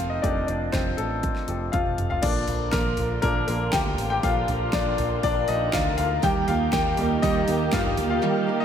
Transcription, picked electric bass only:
0.00 F1
0.24 F1
0.48 F1
0.73 F1
0.98 A1
1.48 F1
1.74 F1
1.98 F1
2.23 A#1
2.49 A#1
2.73 A#1
2.99 A#1
3.24 A#1
3.48 A#1
3.74 D2
3.98 A1
4.23 A#1
4.48 A#1
4.73 A#1
4.99 A#1
5.24 A#1
5.49 A#1
5.74 D2
5.98 D2
6.23 D#2
6.49 D#2
6.73 D#2
6.98 D#2
7.23 D#2
7.48 D#2
7.73 G2
7.98 D2

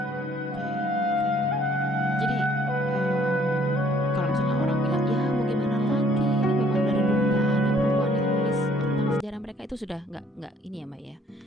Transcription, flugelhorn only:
Already playing: F#5
0.52 F5
1.52 G#5
1.59 F#5
2.68 B4
3.76 C#5
6.94 B4
7.74 C#5
8.03 A#4
8.81 A#4
9.07 G#4

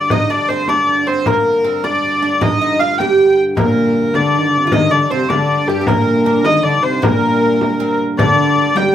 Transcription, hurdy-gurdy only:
Already playing: D5
0.11 D#5
0.30 D5
0.49 C5
0.69 D5
1.07 C5
1.27 A#4
1.84 D5
2.42 D#5
2.80 F5
2.98 G5
3.58 A#4
4.15 D5
4.73 D#5
4.91 D5
5.11 C5
5.29 D5
5.68 G4
5.87 A#4
6.45 D#5
6.63 D5
6.83 C5
7.03 A#4
8.18 D5
8.77 G5

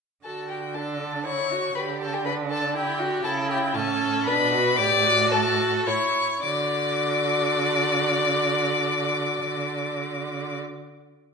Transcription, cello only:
0.24 D3
1.75 D3
3.25 C#3
3.75 A2
4.26 B2
4.78 A2
5.86 A2
6.43 D3

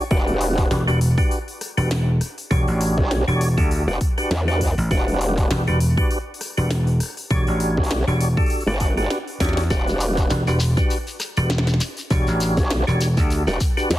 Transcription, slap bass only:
0.71 E1
0.88 E1
1.78 E1
2.51 E1
2.68 A1
3.28 E1
3.58 D2
4.78 A1
5.51 E1
5.68 E1
6.58 E1
7.31 E1
7.48 A1
8.07 E1
9.40 E2
10.31 E1
10.47 E1
11.37 E1
12.11 E1
12.28 A1
12.88 E1
13.18 D2

